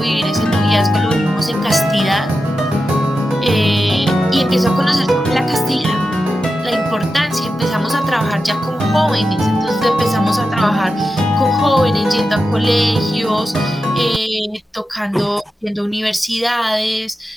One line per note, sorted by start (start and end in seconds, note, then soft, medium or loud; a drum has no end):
0.00 0.31 D#3 medium
0.00 0.50 D#3 medium
0.00 0.19 C#5 medium
0.00 0.41 D#5 loud
0.07 0.33 A3 medium
0.07 0.34 C#4 medium
0.07 0.34 F#4 medium
0.07 0.35 A4 medium
0.07 0.34 C#5 medium
0.07 0.32 D#5 medium
0.07 pandeiro soft
0.22 0.94 D#5 medium
0.22 pandeiro medium
0.34 0.49 A#2 medium
0.34 0.76 F#3 medium
0.34 0.76 C4 medium
0.34 0.76 D#4 medium
0.34 0.50 A4 medium
0.34 0.50 C#5 medium
0.34 0.49 D#5 medium
0.34 pandeiro medium
0.46 0.52 G4 medium
0.51 1.08 G#2 medium
0.51 1.03 G#2 loud
0.51 0.65 F#4 medium
0.51 0.66 G#4 medium
0.51 1.11 G#4 medium
0.51 0.66 C5 medium
0.51 0.65 D#5 medium
0.51 pandeiro medium
0.67 0.79 G#4 medium
0.67 0.79 C5 medium
0.67 0.80 D#5 medium
0.67 pandeiro soft
0.79 1.21 F#3 medium
0.79 1.21 C4 medium
0.79 1.21 D#4 medium
0.79 0.93 F#4 medium
0.79 0.93 G#4 medium
0.79 0.93 C5 medium
0.79 0.94 D#5 medium
0.79 pandeiro medium
0.94 1.37 F#5 medium
0.94 muted cavaquinho stroke soft
0.94 pandeiro medium
1.11 1.67 D#3 medium
1.11 1.53 D#3 medium
1.11 1.66 A#4 loud
1.11 pandeiro medium
1.25 1.51 F#3 medium
1.25 1.52 C4 medium
1.25 1.52 D#4 medium
1.25 1.38 G#4 medium
1.25 1.38 C5 medium
1.25 1.39 D#5 medium
1.25 pandeiro soft
1.38 1.53 F#4 medium
1.38 1.53 G#4 medium
1.38 1.52 C5 medium
1.38 1.51 D#5 medium
1.38 pandeiro medium
1.52 1.67 C3 medium
1.52 1.94 G#3 medium
1.52 1.94 B3 medium
1.52 1.95 E4 medium
1.52 1.69 G#4 medium
1.52 1.68 C5 medium
1.52 1.68 D#5 medium
1.52 pandeiro medium
1.69 2.26 C#3 medium
1.69 2.08 C#3 medium
1.69 1.83 E4 medium
1.69 4.14 G#4 medium
1.69 1.84 B4 medium
1.69 1.84 C#5 medium
1.69 1.99 E5 loud
1.69 pandeiro medium
1.84 1.97 B4 medium
1.84 1.97 C#5 medium
1.84 1.98 E5 medium
1.84 pandeiro soft
1.98 2.39 G#3 medium
1.98 2.39 B3 medium
1.98 2.39 E4 medium
1.98 2.55 D#5 loud
1.98 muted cavaquinho stroke soft
1.98 pandeiro medium
2.11 2.26 C#3 medium
2.11 2.27 B4 medium
2.11 2.27 C#5 medium
2.11 2.26 E5 medium
2.11 pandeiro medium
2.28 2.86 G#2 medium
2.28 2.67 C#3 medium
2.28 2.42 E4 medium
2.28 2.43 B4 medium
2.28 2.43 C#5 medium
2.28 2.42 E5 medium
2.28 pandeiro medium
2.43 2.70 G#3 medium
2.43 2.70 B3 medium
2.43 2.70 E4 medium
2.43 2.71 B4 medium
2.43 2.70 C#5 medium
2.43 2.68 E5 medium
2.43 pandeiro soft
2.58 2.66 D#5 medium
2.58 pandeiro medium
2.69 2.85 C#3 medium
2.69 3.12 G#3 medium
2.69 3.13 B3 medium
2.69 3.13 E4 medium
2.69 2.87 B4 medium
2.69 2.86 C#5 medium
2.69 2.85 E5 medium
2.69 pandeiro medium
2.87 3.39 C#3 medium
2.87 3.45 C#3 medium
2.87 3.01 E4 medium
2.87 3.02 B4 medium
2.87 3.02 C#5 medium
2.87 3.30 C#5 medium
2.87 3.01 E5 medium
2.87 pandeiro medium
3.03 3.14 B4 medium
3.03 3.15 C#5 medium
3.03 3.16 E5 medium
3.03 pandeiro soft
3.15 3.45 G#3 medium
3.15 3.46 B3 medium
3.15 3.28 E4 medium
3.15 3.46 E4 medium
3.15 3.28 B4 medium
3.15 3.28 C#5 medium
3.15 3.29 E5 medium
3.15 pandeiro medium
3.29 3.73 B4 medium
3.29 muted cavaquinho stroke soft
3.29 pandeiro medium
3.48 3.92 G#2 loud
3.48 4.04 G#2 medium
3.48 pandeiro loud
3.61 3.88 G#3 medium
3.61 3.88 B3 medium
3.61 3.88 E4 medium
3.61 3.74 B4 medium
3.61 3.75 C#5 medium
3.61 3.75 E5 medium
3.61 pandeiro soft
3.74 3.90 E4 soft
3.74 3.89 B4 medium
3.74 3.88 C#5 medium
3.74 3.87 E5 medium
3.74 pandeiro medium
3.88 4.03 C#3 medium
3.88 4.31 E3 medium
3.88 4.31 A#3 medium
3.88 4.31 C#4 medium
3.88 4.05 B4 medium
3.88 4.04 C#5 medium
3.88 4.04 E5 medium
3.88 pandeiro medium
4.06 4.63 F#2 medium
4.06 4.45 F#3 medium
4.06 4.20 F#4 soft
4.06 5.25 F#4 medium
4.06 4.20 A#4 soft
4.06 4.21 C#5 medium
4.06 4.20 E5 medium
4.06 4.35 F#5 loud
4.06 pandeiro medium
4.22 4.34 A#4 medium
4.22 4.34 C#5 medium
4.22 4.34 E5 medium
4.22 pandeiro soft
4.34 4.76 E3 medium
4.34 4.76 A#3 medium
4.34 4.76 C#4 medium
4.34 4.44 D#5 loud
4.34 muted cavaquinho stroke soft
4.34 pandeiro medium
4.48 4.63 F#3 medium
4.48 4.64 A#4 medium
4.48 4.64 C#5 medium
4.48 4.63 E5 medium
4.48 pandeiro medium
4.65 5.22 C#3 medium
4.65 5.04 F#3 medium
4.65 4.79 F#4 soft
4.65 4.80 A#4 soft
4.65 5.08 C#5 medium
4.65 4.80 C#5 medium
4.65 4.79 E5 medium
4.65 pandeiro medium
4.80 5.06 E3 medium
4.80 5.06 A#3 medium
4.80 5.07 C#4 medium
4.80 5.07 A#4 medium
4.80 5.06 C#5 medium
4.80 5.05 E5 medium
4.80 pandeiro soft
4.95 pandeiro medium
5.07 5.22 C#3 medium
5.07 5.49 F#3 medium
5.07 5.49 A3 medium
5.07 5.49 D#4 medium
5.07 5.23 A#4 medium
5.07 5.79 B4 medium
5.07 5.23 C#5 medium
5.07 5.22 E5 medium
5.07 pandeiro medium
5.24 5.82 B2 medium
5.24 5.76 B2 medium
5.24 5.38 D#4 soft
5.24 5.86 D#4 medium
5.24 5.38 A4 medium
5.24 5.39 B4 medium
5.24 5.38 D#5 medium
5.24 pandeiro medium
5.40 5.51 A4 medium
5.40 5.52 B4 medium
5.40 5.53 D#5 medium
5.40 pandeiro soft
5.52 5.82 F#3 medium
5.52 5.82 A3 medium
5.52 5.65 D#4 medium
5.52 5.82 D#4 medium
5.52 5.65 A4 medium
5.52 5.85 A4 medium
5.52 5.66 B4 medium
5.52 5.66 D#5 medium
5.52 pandeiro medium
5.66 muted cavaquinho stroke soft
5.66 pandeiro medium
5.84 6.41 F#2 medium
5.84 6.11 G#3 medium
5.84 6.15 F#4 medium
5.84 6.40 C#5 medium
5.84 pandeiro medium
5.99 6.25 F#3 medium
5.99 6.25 A3 medium
5.99 6.25 D#4 medium
5.99 6.11 A4 medium
5.99 6.12 B4 medium
5.99 6.13 D#5 medium
5.99 pandeiro soft
6.11 6.40 F#3 medium
6.11 6.26 D#4 soft
6.11 6.41 D#4 medium
6.11 6.26 A4 medium
6.11 6.25 B4 medium
6.11 6.24 D#5 medium
6.11 pandeiro medium
6.25 6.67 B3 medium
6.25 6.68 C#4 medium
6.25 6.68 G#4 medium
6.25 6.41 A4 medium
6.25 6.41 B4 medium
6.25 6.40 D#5 medium
6.25 pandeiro medium
6.42 6.94 E3 medium
6.42 7.00 E3 medium
6.42 6.70 E4 medium
6.42 8.88 E4 medium
6.42 6.70 G#4 medium
6.42 6.71 C#5 medium
6.42 6.71 E5 medium
6.42 6.72 E5 medium
6.42 pandeiro medium
6.59 pandeiro soft
6.71 7.11 B3 medium
6.71 7.11 C#4 medium
6.71 6.83 E4 soft
6.71 6.84 G#4 soft
6.71 7.11 G#4 medium
6.71 6.84 C#5 medium
6.71 7.34 E5 medium
6.71 6.85 E5 medium
6.71 pandeiro medium
6.84 6.95 E4 medium
6.84 6.96 G#4 medium
6.84 6.96 C#5 medium
6.84 6.96 E5 medium
6.84 pandeiro medium
7.03 7.59 B2 medium
7.03 7.16 E3 medium
7.03 pandeiro medium
7.17 7.56 E3 medium
7.17 7.30 G#4 soft
7.17 7.30 C#5 soft
7.17 7.31 E5 soft
7.17 pandeiro soft
7.30 7.60 B3 soft
7.30 7.60 C#4 soft
7.30 7.45 E4 medium
7.30 7.45 G#4 medium
7.30 7.60 G#4 medium
7.30 7.62 C#5 medium
7.30 7.44 C#5 medium
7.30 7.43 E5 medium
7.30 pandeiro medium
7.44 7.60 G#4 soft
7.44 7.60 C#5 soft
7.44 7.59 E5 soft
7.44 pandeiro soft
7.60 8.12 E3 medium
7.60 7.75 E4 medium
7.60 7.75 G#4 medium
7.60 7.90 B4 medium
7.60 7.76 C#5 medium
7.60 7.75 E5 medium
7.60 pandeiro medium
7.76 8.17 B3 medium
7.76 8.17 C#4 medium
7.76 8.02 G#4 soft
7.76 8.18 G#4 medium
7.76 8.03 C#5 soft
7.76 8.03 E5 medium
7.76 pandeiro soft
7.90 8.46 C#5 medium
7.90 pandeiro medium
8.03 8.14 E4 medium
8.03 8.14 G#4 medium
8.03 8.14 C#5 medium
8.03 8.14 E5 medium
8.03 pandeiro medium
8.21 8.78 B2 medium
8.21 8.72 E3 medium
8.21 8.60 B3 soft
8.21 8.60 C#4 soft
8.21 8.60 G#4 medium
8.21 pandeiro medium
8.36 8.49 G#4 soft
8.36 8.49 C#5 soft
8.36 8.50 E5 soft
8.36 pandeiro soft
8.49 8.64 E4 medium
8.49 8.63 G#4 medium
8.49 8.80 C#5 medium
8.49 8.62 C#5 medium
8.49 8.61 E5 medium
8.49 pandeiro medium
8.62 8.79 G#4 soft
8.62 8.78 C#5 soft
8.62 8.78 E5 soft
8.62 pandeiro medium
8.79 9.31 A2 medium
8.79 9.37 A2 medium
8.79 8.98 G3 soft
8.79 8.98 C#4 medium
8.79 8.98 D#4 medium
8.79 9.06 G4 medium
8.79 9.99 G4 medium
8.79 9.07 A4 medium
8.79 9.08 C#5 medium
8.79 8.88 D#5 medium
8.79 9.09 G5 medium
8.79 pandeiro medium
8.96 pandeiro soft
9.08 9.64 G3 medium
9.08 9.64 C#4 medium
9.08 9.65 D#4 medium
9.08 9.21 G4 soft
9.08 9.21 A4 medium
9.08 9.40 B4 medium
9.08 9.21 C#5 medium
9.08 9.22 G5 soft
9.08 pandeiro medium
9.22 9.32 G4 medium
9.22 9.33 A4 medium
9.22 9.33 C#5 medium
9.22 9.33 G5 medium
9.22 pandeiro medium
9.38 9.52 A2 medium
9.38 9.96 E3 medium
9.38 9.67 A4 medium
9.38 pandeiro medium
9.54 9.93 A3 medium
9.54 9.67 A4 soft
9.54 9.68 C#5 soft
9.54 9.68 G5 medium
9.54 pandeiro soft
9.67 10.09 G3 soft
9.67 10.09 C#4 medium
9.67 10.09 D#4 medium
9.67 9.82 G4 medium
9.67 9.82 A4 medium
9.67 9.81 B4 medium
9.67 9.81 C#5 medium
9.67 9.80 G5 medium
9.67 pandeiro medium
9.81 9.97 A4 soft
9.81 10.24 C#5 medium
9.81 9.97 C#5 soft
9.81 9.96 G5 soft
9.81 pandeiro medium
9.98 10.58 A2 medium
9.98 10.56 A2 medium
9.98 10.12 G4 medium
9.98 10.13 A4 medium
9.98 11.14 A4 medium
9.98 10.13 C#5 medium
9.98 10.13 G5 medium
9.98 pandeiro medium
10.14 10.54 G3 medium
10.14 10.55 C#4 medium
10.14 10.55 D#4 medium
10.14 10.40 A4 soft
10.14 10.40 C#5 soft
10.14 10.40 G5 soft
10.14 pandeiro soft
10.26 11.13 C#5 medium
10.26 pandeiro medium
10.40 10.51 G4 medium
10.40 10.51 A4 medium
10.40 10.51 C#5 medium
10.40 10.51 G5 medium
10.40 pandeiro medium
10.57 11.15 E3 medium
10.57 10.83 G3 soft
10.57 11.09 A3 medium
10.57 10.84 C#4 medium
10.57 10.84 D#4 medium
10.57 pandeiro medium
10.73 10.85 A4 soft
10.73 10.86 C#5 soft
10.73 10.86 G5 soft
10.73 pandeiro soft
10.85 11.05 G3 medium
10.85 11.05 C#4 medium
10.85 11.06 D#4 soft
10.85 11.00 G4 medium
10.85 11.00 A4 medium
10.85 10.99 C#5 medium
10.85 10.98 G5 medium
10.85 pandeiro medium
10.99 11.16 A4 soft
10.99 11.15 C#5 soft
10.99 11.15 G5 soft
10.99 pandeiro medium
11.16 11.68 G#2 medium
11.16 11.74 G#2 medium
11.16 11.43 F#3 medium
11.16 11.43 B3 medium
11.16 11.44 D#4 medium
11.16 11.43 D#4 medium
11.16 11.44 G#4 medium
11.16 13.62 G#4 medium
11.16 11.45 B4 medium
11.16 11.48 D#5 medium
11.16 11.45 F#5 medium
11.16 pandeiro medium
11.33 pandeiro soft
11.45 12.02 F#3 soft
11.45 12.02 B3 medium
11.45 11.57 D#4 medium
11.45 12.02 D#4 medium
11.45 11.58 G#4 soft
11.45 11.58 B4 medium
11.45 11.58 F#5 medium
11.45 pandeiro medium
11.58 11.69 D#4 medium
11.58 11.70 G#4 medium
11.58 11.70 B4 medium
11.58 12.04 C#5 medium
11.58 11.70 F#5 medium
11.58 pandeiro medium
11.77 11.90 G#2 medium
11.77 pandeiro medium
11.92 12.30 G#3 medium
11.92 12.04 G#4 soft
11.92 12.05 B4 soft
11.92 12.05 F#5 medium
11.92 pandeiro soft
12.04 12.34 F#3 medium
12.04 12.34 B3 soft
12.04 12.19 D#4 medium
12.04 12.34 D#4 medium
12.04 12.20 G#4 medium
12.04 12.17 B4 medium
12.04 12.19 B4 medium
12.04 12.17 F#5 medium
12.04 pandeiro medium
12.18 12.35 G#4 soft
12.18 12.64 B4 loud
12.18 12.34 B4 soft
12.18 12.34 F#5 soft
12.18 pandeiro medium
12.35 12.96 G#2 medium
12.35 12.93 G#2 soft
12.35 12.49 D#4 medium
12.35 12.50 G#4 medium
12.35 12.50 B4 medium
12.35 12.50 F#5 medium
12.35 pandeiro medium
12.52 12.92 F#3 medium
12.52 12.92 B3 medium
12.52 12.92 D#4 medium
12.52 12.78 G#4 soft
12.52 12.78 B4 soft
12.52 12.78 F#5 medium
12.52 pandeiro soft
12.64 12.93 G#4 medium
12.64 pandeiro medium
12.78 12.89 D#4 medium
12.78 12.89 G#4 medium
12.78 12.89 B4 medium
12.78 12.89 F#5 medium
12.78 pandeiro medium
12.95 13.52 D#3 soft
12.95 13.21 F#3 medium
12.95 13.46 G#3 medium
12.95 13.21 B3 medium
12.95 13.21 D#4 medium
12.95 13.57 B4 medium
12.95 pandeiro medium
13.11 13.23 G#4 soft
13.11 13.24 B4 soft
13.11 13.24 F#5 soft
13.11 pandeiro soft
13.23 13.50 F#3 soft
13.23 13.50 B3 soft
13.23 13.38 D#4 medium
13.23 13.50 D#4 medium
13.23 13.38 G#4 medium
13.23 13.37 B4 medium
13.23 13.36 F#5 medium
13.23 pandeiro medium
13.37 13.53 G#4 soft
13.37 13.53 B4 soft
13.37 13.52 F#5 soft
13.37 pandeiro medium
13.54 14.05 C#3 medium
13.54 14.12 C#3 medium
13.54 13.73 G#3 medium
13.54 13.73 B3 medium
13.54 13.81 F4 medium
13.54 13.73 F4 medium
13.54 13.82 B4 medium
13.54 14.16 B4 loud
13.54 13.83 C#5 medium
13.54 13.63 D#5 medium
13.54 13.83 F5 medium
13.54 pandeiro medium
13.71 pandeiro soft
13.83 14.16 G#3 medium
13.83 14.16 B3 medium
13.83 13.95 F4 soft
13.83 14.16 F4 medium
13.83 13.96 B4 soft
13.83 14.16 C#5 medium
13.83 13.96 C#5 medium
13.83 13.97 F5 medium
13.83 pandeiro medium
13.97 14.07 F4 medium
13.97 14.07 B4 medium
13.97 14.08 C#5 medium
13.97 14.08 F5 medium
13.97 pandeiro medium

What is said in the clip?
vivir ese noviazgo lo vivimos en castidad eh, y empezó a conocer sobre la castidad la importancia, empezamos a trabajar ya con jóvenes, entonces empezamos a trabajar con jóvenes yendo a colegios, eh, tocando, yendo universidades,